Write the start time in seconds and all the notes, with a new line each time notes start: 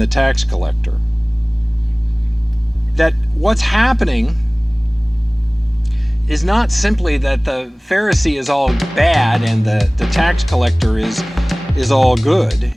Already playing: A1
2.74 A1
8.12 A1, kick, closed hi-hat
8.46 closed hi-hat
8.65 A1, snare
8.80 snare, closed hi-hat
8.99 kick
9.14 A2, snare, closed hi-hat
9.35 snare
9.47 closed hi-hat
9.80 A1, kick, closed hi-hat
10.02 snare
10.14 snare, closed hi-hat
10.48 E2, closed hi-hat
10.67 closed hi-hat
10.82 A1, kick, closed hi-hat
11.03 snare
11.16 snare, closed hi-hat
11.36 A1, snare
11.49 snare, closed hi-hat
11.69 kick
11.83 A2, closed hi-hat
12.03 kick
12.17 closed hi-hat
12.51 A1, closed hi-hat